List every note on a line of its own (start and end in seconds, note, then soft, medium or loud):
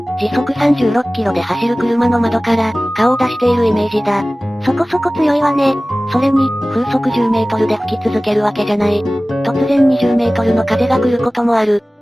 0.07 0.43 F#2 medium
0.07 0.76 F#5 medium
0.32 0.42 C#4 medium
0.32 0.42 F#4 medium
0.32 0.43 A4 medium
0.55 0.92 C#3 medium
0.80 0.91 C#4 medium
0.80 0.91 F#4 medium
0.80 0.91 A4 medium
1.03 1.41 F#2 soft
1.03 1.30 F#5 medium
1.28 1.39 C#4 soft
1.28 1.39 F#4 soft
1.28 1.40 A#4 medium
1.28 1.53 G#5 medium
1.51 1.89 C#3 medium
1.51 1.97 A#5 medium
1.77 1.88 C#4 soft
1.77 1.89 F#4 soft
1.77 1.89 A#4 medium
1.99 2.38 F#2 soft
1.99 2.26 A#5 medium
2.25 2.36 D#4 medium
2.25 2.37 F#4 soft
2.25 2.37 A#4 medium
2.25 2.50 G#5 medium
2.49 2.86 F#2 medium
2.49 2.75 A#5 medium
2.74 2.85 D#4 soft
2.74 2.85 F#4 soft
2.74 2.85 A#4 medium
2.74 2.97 D#6 medium
2.97 3.33 B2 soft
2.97 3.47 D#6 medium
3.21 3.32 D#4 soft
3.21 3.32 F#4 soft
3.21 3.32 B4 medium
3.45 3.81 F#2 medium
3.45 3.72 B5 medium
3.70 3.81 D#4 medium
3.70 3.81 F#4 soft
3.70 3.81 B4 medium
3.70 3.93 A#5 medium
3.94 4.31 C#3 soft
3.94 4.66 G#5 medium
4.19 4.30 C#4 soft
4.19 4.30 F4 soft
4.19 4.30 G#4 medium
4.41 4.79 G#2 medium
4.67 4.78 C#4 medium
4.67 4.79 F4 soft
4.67 4.79 G#4 medium
4.90 5.28 F#2 soft
4.90 5.19 A#5 medium
5.15 5.27 C#4 soft
5.15 5.28 F#4 soft
5.15 5.28 A#4 medium
5.15 5.40 B5 medium
5.40 5.78 C#3 medium
5.40 5.92 C#6 medium
5.66 5.77 C#4 soft
5.66 5.77 F#4 soft
5.66 5.77 A#4 medium
5.89 6.26 G#2 medium
5.89 6.13 C6 medium
6.12 6.25 C4 soft
6.12 6.25 D#4 soft
6.12 6.25 G#4 medium
6.12 6.38 C#6 medium
6.36 6.74 G#2 medium
6.36 6.87 D#6 medium
6.61 6.73 C4 medium
6.61 6.73 D#4 soft
6.61 6.74 G#4 medium
6.84 7.23 C#3 medium
6.84 7.11 G#5 medium
7.09 7.22 C#4 medium
7.09 7.23 F4 soft
7.09 7.22 G#4 medium
7.09 7.23 A#5 medium
7.21 7.34 B5 medium
7.32 7.71 G#2 medium
7.32 7.72 A#5 medium
7.58 7.70 C#4 medium
7.58 7.70 F4 soft
7.58 7.70 G#4 medium
7.68 7.80 G#5 medium
7.80 8.20 F#2 medium
7.80 8.52 F#5 medium
8.06 8.18 C#4 medium
8.06 8.18 F#4 soft
8.06 8.19 A#4 medium
8.31 8.68 C#3 soft
8.56 8.67 C#4 medium
8.56 8.67 F#4 medium
8.56 8.68 A#4 medium
8.80 9.17 F#2 medium
8.80 9.18 A4 medium
9.05 9.16 C#4 medium
9.05 9.16 F#4 medium
9.05 9.16 A4 medium
9.19 9.24 A4 medium
9.29 9.65 C#3 medium
9.29 9.53 C#5 medium
9.54 9.65 C#4 medium
9.54 9.65 F#4 medium
9.54 9.65 A4 medium
9.54 9.79 C#5 medium
9.77 10.13 B2 medium
9.77 10.26 D5 loud
10.02 10.12 B3 medium
10.02 10.12 D4 medium
10.02 10.13 F#4 medium
10.25 10.60 F#2 medium
10.25 10.48 C#5 medium
10.48 10.59 B3 medium
10.48 10.59 D4 medium
10.48 10.59 F#4 medium
10.48 10.72 D5 medium
10.71 11.07 F#2 medium
10.71 10.97 C#5 loud
10.95 11.06 A3 medium
10.95 11.06 C#4 medium
10.95 11.06 F#4 medium
10.95 11.11 B4 medium
11.12 11.19 B4 medium
11.19 11.26 C#3 medium
11.19 11.26 A4 medium